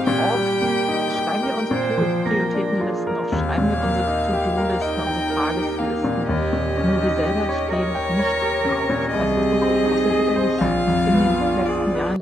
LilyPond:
<<
  \new Staff \with { instrumentName = "Violin" } { \time 6/8 \key ees \major \tempo 4. = 40 g''2~ g''8 r8 | f''4. g''4 f''8 | ees''4. des''4. | ees''4. f''4 d''8 | }
  \new Staff \with { instrumentName = "Cello" } { \time 6/8 \key ees \major g'4. c''8 bes'8 aes'8 | r4. ees'4. | g'4. bes'4. | aes'4. f'4. | }
  \new Staff \with { instrumentName = "Grand piano" } { \time 6/8 \key ees \major bes,16 g16 bes16 ees'16 g'16 bes'16 bes,16 f16 bes16 d'16 f'16 bes'16 | ees,16 bes,16 bes16 ees'16 g'16 bes'16 ees''16 g''16 bes'16 g'16 bes16 bes,16 | ees,16 bes,16 des'16 ees'16 g'16 des''16 ees''16 g''16 des''16 g'16 des'16 bes,16 | c,16 c16 c'16 ees'16 aes'16 c''16 bes,,16 f,16 ces'16 d'16 aes'16 ces''16 | }
>>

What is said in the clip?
oft schreiben wir unsere Prioritätenlisten, oft schreiben wir unsere To-Do-Listen, unsere Tageslisten, nur wir selber stehen nicht drauf. Also das durfte ich auch sehr bitterlich in den letzten Jahren